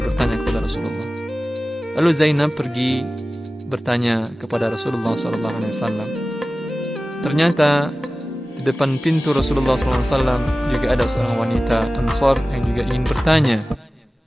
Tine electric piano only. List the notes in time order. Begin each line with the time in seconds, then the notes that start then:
Already playing: A#3 D4 D#4 A#4
0.20 A#3 D4 D#4 A#4
0.73 G2 A3 D4 F4 A5
0.80 A#3
2.89 G2 A#3 D4 F4 G4
5.05 F3 A#3 C4 D4 D#4 G4
7.21 F3 A#3 C4 D4 D#4 A#4
9.38 A#3 D4 F4 A4
11.54 A#3 D4 F4 A#4
13.70 D#3 A#3 D4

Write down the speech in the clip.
bertanya kepada Rasulullah." Lalu Zainab pergi bertanya kepada Rasulullah wasallam. Ternyata di depan pintu Rasulullah wasallam juga ada seorang wanita Ansar yang juga ingin bertanya.